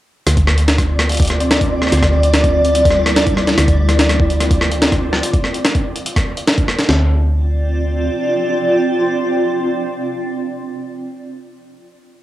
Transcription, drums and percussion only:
0.27 cross-stick, closed hi-hat
0.37 kick, closed hi-hat
0.47 cross-stick
0.58 closed hi-hat
0.68 snare, closed hi-hat
0.78 kick, cross-stick, closed hi-hat
0.99 cross-stick, closed hi-hat
1.09 closed hi-hat
1.12 closed hi-hat
1.14 closed hi-hat
1.17 closed hi-hat
1.20 kick, closed hi-hat
1.22 closed hi-hat
1.25 closed hi-hat
1.27 cross-stick, closed hi-hat
1.40 closed hi-hat
1.51 cross-stick, snare, closed hi-hat
1.61 kick, closed hi-hat
1.82 cross-stick
1.87 cross-stick
1.92 cross-stick, closed hi-hat
1.97 cross-stick
2.03 kick, cross-stick, closed hi-hat
2.23 closed hi-hat
2.34 cross-stick, snare, closed hi-hat
2.44 kick, closed hi-hat
2.65 closed hi-hat
2.75 closed hi-hat
2.85 kick, closed hi-hat
2.91 cross-stick
3.06 cross-stick, closed hi-hat
3.16 snare, closed hi-hat
3.27 kick, closed hi-hat
3.37 cross-stick
3.47 snare, closed hi-hat
3.58 cross-stick, closed hi-hat
3.68 kick, closed hi-hat
3.89 cross-stick, closed hi-hat
3.99 snare, closed hi-hat
4.09 cross-stick, closed hi-hat
4.20 kick
4.30 closed hi-hat
4.41 cross-stick, closed hi-hat
4.51 kick, closed hi-hat
4.61 cross-stick
4.72 closed hi-hat
4.82 snare, closed hi-hat
4.92 kick, cross-stick, closed hi-hat
5.13 cross-stick
5.23 closed hi-hat
5.34 kick, closed hi-hat
5.44 cross-stick
5.54 closed hi-hat
5.65 cross-stick, snare, closed hi-hat
5.75 kick, closed hi-hat
5.96 closed hi-hat
6.06 closed hi-hat
6.16 kick, cross-stick, closed hi-hat
6.37 closed hi-hat
6.47 cross-stick, snare, closed hi-hat
6.58 kick, closed hi-hat
6.68 cross-stick
6.79 snare, closed hi-hat
6.89 snare

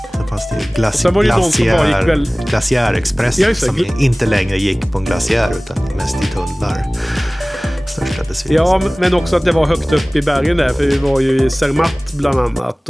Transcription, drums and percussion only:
0.04 cross-stick, shaker
0.13 kick, closed hi-hat, shaker
0.28 cross-stick, closed hi-hat, shaker
0.37 snare, closed hi-hat, open hi-hat, shaker
0.51 snare, shaker
0.60 kick, snare, clap, closed hi-hat, shaker
0.74 closed hi-hat, shaker
0.84 closed hi-hat, open hi-hat, shaker
0.98 closed hi-hat, shaker
1.08 kick, closed hi-hat, shaker
1.21 closed hi-hat, shaker
1.31 closed hi-hat, open hi-hat, shaker
1.45 closed hi-hat, shaker
1.54 kick, snare, clap, closed hi-hat, shaker
1.68 snare, closed hi-hat, shaker
1.78 closed hi-hat, open hi-hat, shaker
1.91 closed hi-hat, shaker
2.01 kick, closed hi-hat, shaker
2.15 cross-stick, closed hi-hat, shaker
2.25 closed hi-hat, open hi-hat, shaker
2.39 shaker
2.48 kick, snare, clap, closed hi-hat, shaker
2.62 snare, closed hi-hat, shaker
2.72 closed hi-hat, open hi-hat, shaker
2.85 snare, closed hi-hat, shaker
2.95 kick, closed hi-hat, shaker
3.09 closed hi-hat, shaker
3.19 closed hi-hat, open hi-hat, shaker
3.32 closed hi-hat, shaker
3.42 kick, snare, clap, closed hi-hat, shaker
3.55 snare, clap, closed hi-hat, shaker
3.65 closed hi-hat, open hi-hat, shaker
3.79 cross-stick, shaker
3.88 kick, closed hi-hat, shaker
4.03 cross-stick, closed hi-hat, shaker
4.12 snare, closed hi-hat, open hi-hat, shaker
4.26 snare, shaker
4.35 kick, snare, clap, closed hi-hat, shaker
4.49 closed hi-hat, shaker
4.59 closed hi-hat, open hi-hat, shaker
4.73 closed hi-hat, shaker
4.83 kick, closed hi-hat, shaker
4.96 closed hi-hat, shaker
5.06 closed hi-hat, open hi-hat, shaker
5.20 closed hi-hat, shaker
5.29 kick, snare, clap, closed hi-hat, shaker
5.43 snare, closed hi-hat, shaker
5.53 closed hi-hat, open hi-hat, shaker
5.66 closed hi-hat, shaker
5.76 kick, closed hi-hat, shaker
5.90 cross-stick, closed hi-hat, shaker
5.99 closed hi-hat, open hi-hat, shaker
6.14 shaker
6.23 kick, snare, clap, closed hi-hat, shaker
6.37 snare, closed hi-hat, shaker
6.47 closed hi-hat, open hi-hat, shaker
6.60 snare, closed hi-hat, shaker
6.70 kick, closed hi-hat, shaker
6.84 closed hi-hat, shaker
6.94 closed hi-hat, open hi-hat, shaker
7.07 closed hi-hat, shaker
7.17 kick, snare, clap, closed hi-hat, shaker
7.31 snare, clap, closed hi-hat, shaker
7.40 closed hi-hat, open hi-hat, shaker
7.54 cross-stick, shaker
7.64 kick, closed hi-hat, shaker
7.78 cross-stick, closed hi-hat, shaker
7.87 snare, closed hi-hat, open hi-hat, shaker
8.01 snare, shaker
8.11 kick, snare, clap, closed hi-hat, shaker
8.24 closed hi-hat, shaker
8.34 closed hi-hat, open hi-hat, shaker
8.48 closed hi-hat, shaker
8.58 kick, closed hi-hat, shaker
8.71 closed hi-hat, shaker
8.81 closed hi-hat, open hi-hat, shaker
8.95 closed hi-hat, shaker
9.04 kick, snare, clap, closed hi-hat, shaker
9.18 snare, closed hi-hat, shaker
9.28 closed hi-hat, open hi-hat, shaker
9.41 closed hi-hat, shaker
9.51 kick, closed hi-hat, shaker
9.65 cross-stick, closed hi-hat, shaker
9.74 closed hi-hat, open hi-hat, shaker
9.89 shaker
9.98 kick, snare, clap, closed hi-hat, shaker
10.12 snare, closed hi-hat, shaker
10.22 closed hi-hat, open hi-hat, shaker
10.35 snare, closed hi-hat, shaker
10.45 kick, closed hi-hat, shaker
10.59 closed hi-hat, shaker
10.68 closed hi-hat, open hi-hat, shaker
10.82 closed hi-hat, shaker
10.92 kick, snare, clap, closed hi-hat, shaker
11.06 snare, clap, closed hi-hat, shaker
11.15 closed hi-hat, open hi-hat, shaker
11.29 cross-stick, shaker
11.39 kick, closed hi-hat, shaker
11.53 cross-stick, closed hi-hat, shaker
11.62 snare, closed hi-hat, open hi-hat, shaker
11.75 snare, closed hi-hat, shaker
11.86 kick, snare, clap, closed hi-hat, shaker
11.99 closed hi-hat, shaker
12.09 closed hi-hat, open hi-hat, shaker
12.23 closed hi-hat, shaker
12.32 kick, closed hi-hat, shaker
12.46 closed hi-hat, shaker
12.56 closed hi-hat, open hi-hat, shaker

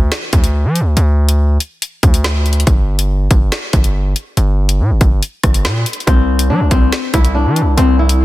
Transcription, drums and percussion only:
0.12 snare, closed hi-hat
0.33 kick, closed hi-hat
0.44 closed hi-hat
0.76 closed hi-hat
0.97 closed hi-hat
1.29 closed hi-hat
1.60 closed hi-hat
1.82 closed hi-hat
2.03 kick, closed hi-hat
2.14 closed hi-hat
2.24 snare
2.46 closed hi-hat
2.53 closed hi-hat
2.60 closed hi-hat
2.67 kick, closed hi-hat
2.99 closed hi-hat
3.31 kick, closed hi-hat
3.52 snare, closed hi-hat
3.73 kick, closed hi-hat
3.84 closed hi-hat
4.16 closed hi-hat
4.37 closed hi-hat
4.69 closed hi-hat
5.01 kick, closed hi-hat
5.23 closed hi-hat
5.43 kick, cross-stick, closed hi-hat
5.54 closed hi-hat
5.65 snare
5.86 closed hi-hat
5.93 closed hi-hat
6.00 closed hi-hat
6.07 kick, closed hi-hat
6.39 closed hi-hat
6.71 kick, closed hi-hat
6.92 snare, closed hi-hat
7.14 kick, closed hi-hat
7.25 closed hi-hat
7.56 closed hi-hat
7.78 closed hi-hat
8.09 closed hi-hat

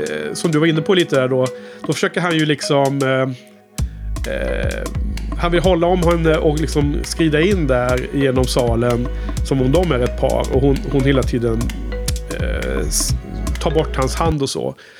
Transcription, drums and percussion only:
0.06 closed hi-hat
0.44 cross-stick, closed hi-hat
0.53 closed hi-hat
1.00 closed hi-hat
1.14 cross-stick, closed hi-hat
1.46 closed hi-hat
1.84 cross-stick
1.92 closed hi-hat
2.31 cross-stick, closed hi-hat
2.39 closed hi-hat
2.85 closed hi-hat
3.00 closed hi-hat
3.78 kick, closed hi-hat
4.16 kick, cross-stick, closed hi-hat
4.24 finger snap, closed hi-hat
4.63 kick
4.71 closed hi-hat
4.86 cross-stick, closed hi-hat
4.95 kick
5.17 finger snap, closed hi-hat
5.32 cross-stick
5.56 cross-stick
5.64 kick, closed hi-hat
6.03 cross-stick, closed hi-hat
6.11 finger snap, closed hi-hat
6.34 finger snap
6.57 closed hi-hat
6.72 closed hi-hat
6.81 kick
7.04 finger snap, closed hi-hat
7.19 cross-stick
7.43 cross-stick
7.51 kick, closed hi-hat
7.89 kick, cross-stick, closed hi-hat
7.97 finger snap, closed hi-hat
8.36 kick
8.44 closed hi-hat
8.59 cross-stick, closed hi-hat
8.67 kick
8.90 finger snap, closed hi-hat
9.05 cross-stick
9.29 cross-stick
9.37 kick, closed hi-hat
9.75 cross-stick, closed hi-hat
9.83 finger snap, closed hi-hat
10.06 finger snap
10.30 closed hi-hat
10.44 closed hi-hat
10.53 kick
10.76 finger snap, closed hi-hat
10.91 cross-stick
11.00 closed hi-hat
11.15 cross-stick
11.23 kick, closed hi-hat
11.61 kick, cross-stick, closed hi-hat
11.70 finger snap, closed hi-hat
12.08 kick
12.16 closed hi-hat
12.31 cross-stick, closed hi-hat
12.40 kick
12.62 finger snap, closed hi-hat
12.77 cross-stick
13.00 cross-stick
13.08 kick, closed hi-hat
13.47 cross-stick, closed hi-hat
13.55 finger snap, closed hi-hat
13.79 finger snap
14.02 closed hi-hat
14.17 closed hi-hat
14.26 kick

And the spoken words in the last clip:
Eh, som du var inne på lite där då, då försöker han ju liksom... Eh, eh, han vill hålla om henne och liksom skrida in där genom salen som om de är ett par. Och hon, hon hela tiden eh, tar bort hans hand och så.